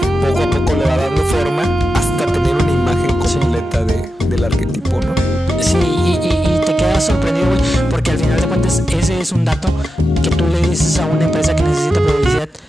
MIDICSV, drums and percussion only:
0, 0, Header, 1, 2, 480
1, 0, Start_track
1, 0, Tempo, 641711
1, 24, Time_signature, 4, 2, 24, 8
1, 9265, End_track
2, 0, Start_track
2, 0, Title_t, "Drums"
2, 20, Note_on_c, 9, 42, 89
2, 21, Note_on_c, 9, 36, 86
2, 21, Note_on_c, 9, 37, 83
2, 95, Note_off_c, 9, 37, 0
2, 95, Note_off_c, 9, 42, 0
2, 96, Note_off_c, 9, 36, 0
2, 151, Note_on_c, 9, 42, 36
2, 226, Note_off_c, 9, 42, 0
2, 258, Note_on_c, 9, 42, 63
2, 332, Note_off_c, 9, 42, 0
2, 388, Note_on_c, 9, 37, 81
2, 388, Note_on_c, 9, 42, 34
2, 390, Note_on_c, 9, 36, 72
2, 462, Note_off_c, 9, 42, 0
2, 463, Note_off_c, 9, 37, 0
2, 465, Note_off_c, 9, 36, 0
2, 504, Note_on_c, 9, 36, 95
2, 505, Note_on_c, 9, 42, 71
2, 579, Note_off_c, 9, 36, 0
2, 580, Note_off_c, 9, 42, 0
2, 634, Note_on_c, 9, 63, 65
2, 636, Note_on_c, 9, 42, 34
2, 637, Note_on_c, 9, 37, 77
2, 709, Note_off_c, 9, 63, 0
2, 711, Note_off_c, 9, 42, 0
2, 712, Note_off_c, 9, 37, 0
2, 738, Note_on_c, 9, 64, 66
2, 750, Note_on_c, 9, 42, 58
2, 813, Note_off_c, 9, 64, 0
2, 825, Note_off_c, 9, 42, 0
2, 870, Note_on_c, 9, 42, 27
2, 871, Note_on_c, 9, 37, 62
2, 872, Note_on_c, 9, 36, 74
2, 945, Note_off_c, 9, 42, 0
2, 946, Note_off_c, 9, 36, 0
2, 946, Note_off_c, 9, 37, 0
2, 980, Note_on_c, 9, 42, 68
2, 982, Note_on_c, 9, 36, 68
2, 1055, Note_off_c, 9, 42, 0
2, 1057, Note_off_c, 9, 36, 0
2, 1110, Note_on_c, 9, 42, 29
2, 1184, Note_off_c, 9, 42, 0
2, 1223, Note_on_c, 9, 42, 54
2, 1224, Note_on_c, 9, 37, 71
2, 1298, Note_off_c, 9, 42, 0
2, 1299, Note_off_c, 9, 37, 0
2, 1349, Note_on_c, 9, 42, 30
2, 1351, Note_on_c, 9, 36, 72
2, 1423, Note_off_c, 9, 42, 0
2, 1426, Note_off_c, 9, 36, 0
2, 1461, Note_on_c, 9, 37, 76
2, 1461, Note_on_c, 9, 42, 71
2, 1463, Note_on_c, 9, 36, 86
2, 1535, Note_off_c, 9, 42, 0
2, 1536, Note_off_c, 9, 37, 0
2, 1538, Note_off_c, 9, 36, 0
2, 1589, Note_on_c, 9, 42, 32
2, 1593, Note_on_c, 9, 63, 55
2, 1664, Note_off_c, 9, 42, 0
2, 1668, Note_off_c, 9, 63, 0
2, 1699, Note_on_c, 9, 64, 59
2, 1702, Note_on_c, 9, 37, 70
2, 1702, Note_on_c, 9, 42, 50
2, 1774, Note_off_c, 9, 64, 0
2, 1776, Note_off_c, 9, 42, 0
2, 1777, Note_off_c, 9, 37, 0
2, 1827, Note_on_c, 9, 63, 53
2, 1833, Note_on_c, 9, 36, 83
2, 1902, Note_off_c, 9, 63, 0
2, 1908, Note_off_c, 9, 36, 0
2, 1941, Note_on_c, 9, 37, 89
2, 1941, Note_on_c, 9, 42, 86
2, 1944, Note_on_c, 9, 36, 88
2, 2015, Note_off_c, 9, 42, 0
2, 2016, Note_off_c, 9, 37, 0
2, 2019, Note_off_c, 9, 36, 0
2, 2066, Note_on_c, 9, 42, 34
2, 2140, Note_off_c, 9, 42, 0
2, 2179, Note_on_c, 9, 63, 53
2, 2182, Note_on_c, 9, 42, 57
2, 2253, Note_off_c, 9, 63, 0
2, 2257, Note_off_c, 9, 42, 0
2, 2310, Note_on_c, 9, 42, 37
2, 2311, Note_on_c, 9, 37, 83
2, 2313, Note_on_c, 9, 36, 79
2, 2385, Note_off_c, 9, 42, 0
2, 2386, Note_off_c, 9, 37, 0
2, 2388, Note_off_c, 9, 36, 0
2, 2425, Note_on_c, 9, 42, 68
2, 2427, Note_on_c, 9, 36, 101
2, 2500, Note_off_c, 9, 42, 0
2, 2501, Note_off_c, 9, 36, 0
2, 2550, Note_on_c, 9, 63, 62
2, 2554, Note_on_c, 9, 42, 36
2, 2555, Note_on_c, 9, 37, 82
2, 2625, Note_off_c, 9, 63, 0
2, 2629, Note_off_c, 9, 42, 0
2, 2630, Note_off_c, 9, 37, 0
2, 2663, Note_on_c, 9, 64, 58
2, 2664, Note_on_c, 9, 42, 55
2, 2738, Note_off_c, 9, 64, 0
2, 2739, Note_off_c, 9, 42, 0
2, 2792, Note_on_c, 9, 63, 50
2, 2794, Note_on_c, 9, 42, 34
2, 2795, Note_on_c, 9, 36, 69
2, 2795, Note_on_c, 9, 37, 70
2, 2866, Note_off_c, 9, 63, 0
2, 2869, Note_off_c, 9, 42, 0
2, 2870, Note_off_c, 9, 36, 0
2, 2870, Note_off_c, 9, 37, 0
2, 2906, Note_on_c, 9, 42, 81
2, 2908, Note_on_c, 9, 36, 78
2, 2981, Note_off_c, 9, 42, 0
2, 2983, Note_off_c, 9, 36, 0
2, 3040, Note_on_c, 9, 42, 35
2, 3115, Note_off_c, 9, 42, 0
2, 3144, Note_on_c, 9, 42, 54
2, 3145, Note_on_c, 9, 37, 69
2, 3219, Note_off_c, 9, 42, 0
2, 3220, Note_off_c, 9, 37, 0
2, 3275, Note_on_c, 9, 36, 81
2, 3350, Note_off_c, 9, 36, 0
2, 3382, Note_on_c, 9, 42, 73
2, 3383, Note_on_c, 9, 37, 78
2, 3386, Note_on_c, 9, 36, 97
2, 3457, Note_off_c, 9, 42, 0
2, 3458, Note_off_c, 9, 37, 0
2, 3461, Note_off_c, 9, 36, 0
2, 3510, Note_on_c, 9, 42, 37
2, 3510, Note_on_c, 9, 63, 64
2, 3584, Note_off_c, 9, 42, 0
2, 3585, Note_off_c, 9, 63, 0
2, 3627, Note_on_c, 9, 64, 63
2, 3629, Note_on_c, 9, 37, 70
2, 3629, Note_on_c, 9, 42, 50
2, 3702, Note_off_c, 9, 64, 0
2, 3703, Note_off_c, 9, 42, 0
2, 3704, Note_off_c, 9, 37, 0
2, 3753, Note_on_c, 9, 63, 68
2, 3755, Note_on_c, 9, 36, 77
2, 3828, Note_off_c, 9, 63, 0
2, 3830, Note_off_c, 9, 36, 0
2, 3866, Note_on_c, 9, 37, 87
2, 3866, Note_on_c, 9, 49, 101
2, 3868, Note_on_c, 9, 36, 87
2, 3940, Note_off_c, 9, 49, 0
2, 3941, Note_off_c, 9, 37, 0
2, 3942, Note_off_c, 9, 36, 0
2, 4096, Note_on_c, 9, 63, 59
2, 4096, Note_on_c, 9, 64, 64
2, 4110, Note_on_c, 9, 51, 60
2, 4111, Note_on_c, 9, 37, 83
2, 4171, Note_off_c, 9, 63, 0
2, 4171, Note_off_c, 9, 64, 0
2, 4185, Note_off_c, 9, 37, 0
2, 4185, Note_off_c, 9, 51, 0
2, 4237, Note_on_c, 9, 36, 76
2, 4237, Note_on_c, 9, 51, 53
2, 4312, Note_off_c, 9, 36, 0
2, 4312, Note_off_c, 9, 51, 0
2, 4348, Note_on_c, 9, 37, 73
2, 4348, Note_on_c, 9, 51, 58
2, 4349, Note_on_c, 9, 36, 90
2, 4422, Note_off_c, 9, 51, 0
2, 4423, Note_off_c, 9, 37, 0
2, 4424, Note_off_c, 9, 36, 0
2, 4588, Note_on_c, 9, 64, 65
2, 4590, Note_on_c, 9, 51, 60
2, 4662, Note_off_c, 9, 64, 0
2, 4665, Note_off_c, 9, 51, 0
2, 4715, Note_on_c, 9, 51, 47
2, 4716, Note_on_c, 9, 36, 74
2, 4716, Note_on_c, 9, 37, 72
2, 4790, Note_off_c, 9, 51, 0
2, 4791, Note_off_c, 9, 36, 0
2, 4791, Note_off_c, 9, 37, 0
2, 4822, Note_on_c, 9, 63, 59
2, 4829, Note_on_c, 9, 36, 78
2, 4831, Note_on_c, 9, 51, 52
2, 4896, Note_off_c, 9, 63, 0
2, 4903, Note_off_c, 9, 36, 0
2, 4906, Note_off_c, 9, 51, 0
2, 4956, Note_on_c, 9, 37, 82
2, 5030, Note_off_c, 9, 37, 0
2, 5065, Note_on_c, 9, 51, 56
2, 5140, Note_off_c, 9, 51, 0
2, 5195, Note_on_c, 9, 51, 57
2, 5196, Note_on_c, 9, 37, 81
2, 5197, Note_on_c, 9, 36, 80
2, 5200, Note_on_c, 9, 63, 70
2, 5270, Note_off_c, 9, 37, 0
2, 5270, Note_off_c, 9, 51, 0
2, 5272, Note_off_c, 9, 36, 0
2, 5275, Note_off_c, 9, 63, 0
2, 5306, Note_on_c, 9, 51, 56
2, 5309, Note_on_c, 9, 36, 102
2, 5313, Note_on_c, 9, 64, 63
2, 5381, Note_off_c, 9, 51, 0
2, 5384, Note_off_c, 9, 36, 0
2, 5388, Note_off_c, 9, 64, 0
2, 5437, Note_on_c, 9, 37, 70
2, 5511, Note_off_c, 9, 37, 0
2, 5549, Note_on_c, 9, 51, 58
2, 5549, Note_on_c, 9, 64, 59
2, 5623, Note_off_c, 9, 51, 0
2, 5624, Note_off_c, 9, 64, 0
2, 5674, Note_on_c, 9, 51, 53
2, 5677, Note_on_c, 9, 36, 87
2, 5749, Note_off_c, 9, 51, 0
2, 5752, Note_off_c, 9, 36, 0
2, 5790, Note_on_c, 9, 36, 90
2, 5790, Note_on_c, 9, 51, 64
2, 5791, Note_on_c, 9, 37, 86
2, 5865, Note_off_c, 9, 36, 0
2, 5865, Note_off_c, 9, 51, 0
2, 5866, Note_off_c, 9, 37, 0
2, 6029, Note_on_c, 9, 37, 85
2, 6029, Note_on_c, 9, 51, 66
2, 6036, Note_on_c, 9, 63, 55
2, 6036, Note_on_c, 9, 64, 55
2, 6103, Note_off_c, 9, 51, 0
2, 6104, Note_off_c, 9, 37, 0
2, 6111, Note_off_c, 9, 63, 0
2, 6111, Note_off_c, 9, 64, 0
2, 6158, Note_on_c, 9, 36, 68
2, 6158, Note_on_c, 9, 51, 59
2, 6232, Note_off_c, 9, 51, 0
2, 6233, Note_off_c, 9, 36, 0
2, 6269, Note_on_c, 9, 51, 59
2, 6270, Note_on_c, 9, 36, 99
2, 6270, Note_on_c, 9, 37, 75
2, 6344, Note_off_c, 9, 51, 0
2, 6345, Note_off_c, 9, 36, 0
2, 6345, Note_off_c, 9, 37, 0
2, 6516, Note_on_c, 9, 51, 63
2, 6518, Note_on_c, 9, 64, 61
2, 6591, Note_off_c, 9, 51, 0
2, 6593, Note_off_c, 9, 64, 0
2, 6642, Note_on_c, 9, 36, 74
2, 6643, Note_on_c, 9, 51, 55
2, 6644, Note_on_c, 9, 37, 63
2, 6648, Note_on_c, 9, 63, 61
2, 6716, Note_off_c, 9, 36, 0
2, 6718, Note_off_c, 9, 51, 0
2, 6719, Note_off_c, 9, 37, 0
2, 6723, Note_off_c, 9, 63, 0
2, 6750, Note_on_c, 9, 63, 52
2, 6752, Note_on_c, 9, 36, 76
2, 6755, Note_on_c, 9, 51, 56
2, 6825, Note_off_c, 9, 63, 0
2, 6827, Note_off_c, 9, 36, 0
2, 6829, Note_off_c, 9, 51, 0
2, 6885, Note_on_c, 9, 37, 74
2, 6960, Note_off_c, 9, 37, 0
2, 6995, Note_on_c, 9, 51, 61
2, 7070, Note_off_c, 9, 51, 0
2, 7112, Note_on_c, 9, 63, 67
2, 7121, Note_on_c, 9, 36, 79
2, 7124, Note_on_c, 9, 37, 75
2, 7124, Note_on_c, 9, 51, 60
2, 7187, Note_off_c, 9, 63, 0
2, 7196, Note_off_c, 9, 36, 0
2, 7198, Note_off_c, 9, 51, 0
2, 7199, Note_off_c, 9, 37, 0
2, 7233, Note_on_c, 9, 64, 56
2, 7234, Note_on_c, 9, 36, 94
2, 7238, Note_on_c, 9, 51, 53
2, 7308, Note_off_c, 9, 64, 0
2, 7309, Note_off_c, 9, 36, 0
2, 7312, Note_off_c, 9, 51, 0
2, 7364, Note_on_c, 9, 37, 78
2, 7439, Note_off_c, 9, 37, 0
2, 7467, Note_on_c, 9, 64, 58
2, 7478, Note_on_c, 9, 51, 61
2, 7542, Note_off_c, 9, 64, 0
2, 7552, Note_off_c, 9, 51, 0
2, 7603, Note_on_c, 9, 36, 85
2, 7608, Note_on_c, 9, 51, 58
2, 7678, Note_off_c, 9, 36, 0
2, 7683, Note_off_c, 9, 51, 0
2, 7715, Note_on_c, 9, 36, 91
2, 7722, Note_on_c, 9, 51, 66
2, 7723, Note_on_c, 9, 37, 85
2, 7789, Note_off_c, 9, 36, 0
2, 7797, Note_off_c, 9, 37, 0
2, 7797, Note_off_c, 9, 51, 0
2, 7945, Note_on_c, 9, 63, 61
2, 7945, Note_on_c, 9, 64, 63
2, 7955, Note_on_c, 9, 51, 62
2, 7956, Note_on_c, 9, 37, 82
2, 8020, Note_off_c, 9, 63, 0
2, 8020, Note_off_c, 9, 64, 0
2, 8030, Note_off_c, 9, 51, 0
2, 8031, Note_off_c, 9, 37, 0
2, 8080, Note_on_c, 9, 36, 83
2, 8080, Note_on_c, 9, 51, 56
2, 8155, Note_off_c, 9, 36, 0
2, 8155, Note_off_c, 9, 51, 0
2, 8193, Note_on_c, 9, 36, 94
2, 8197, Note_on_c, 9, 37, 70
2, 8197, Note_on_c, 9, 51, 63
2, 8267, Note_off_c, 9, 36, 0
2, 8271, Note_off_c, 9, 51, 0
2, 8272, Note_off_c, 9, 37, 0
2, 8422, Note_on_c, 9, 64, 60
2, 8436, Note_on_c, 9, 51, 56
2, 8497, Note_off_c, 9, 64, 0
2, 8511, Note_off_c, 9, 51, 0
2, 8544, Note_on_c, 9, 63, 62
2, 8557, Note_on_c, 9, 51, 51
2, 8558, Note_on_c, 9, 36, 81
2, 8558, Note_on_c, 9, 37, 81
2, 8618, Note_off_c, 9, 63, 0
2, 8632, Note_off_c, 9, 36, 0
2, 8632, Note_off_c, 9, 51, 0
2, 8633, Note_off_c, 9, 37, 0
2, 8660, Note_on_c, 9, 63, 57
2, 8671, Note_on_c, 9, 36, 88
2, 8676, Note_on_c, 9, 51, 62
2, 8735, Note_off_c, 9, 63, 0
2, 8746, Note_off_c, 9, 36, 0
2, 8750, Note_off_c, 9, 51, 0
2, 8805, Note_on_c, 9, 37, 70
2, 8880, Note_off_c, 9, 37, 0
2, 8916, Note_on_c, 9, 51, 55
2, 8991, Note_off_c, 9, 51, 0
2, 9032, Note_on_c, 9, 63, 74
2, 9038, Note_on_c, 9, 36, 78
2, 9044, Note_on_c, 9, 37, 76
2, 9044, Note_on_c, 9, 51, 59
2, 9107, Note_off_c, 9, 63, 0
2, 9113, Note_off_c, 9, 36, 0
2, 9118, Note_off_c, 9, 51, 0
2, 9119, Note_off_c, 9, 37, 0
2, 9143, Note_on_c, 9, 64, 61
2, 9151, Note_on_c, 9, 36, 104
2, 9156, Note_on_c, 9, 51, 51
2, 9218, Note_off_c, 9, 64, 0
2, 9225, Note_off_c, 9, 36, 0
2, 9231, Note_off_c, 9, 51, 0
2, 9265, End_track
0, 0, End_of_file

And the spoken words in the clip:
poco a poco le va dando forma hasta tener una imagen completa de, del arquetipo, ¿no? Sí, y, y- y te quedas sorprendido, güey, porque al final de cuentas ese es un dato que tú le dices a una empresa que necesita publicidad,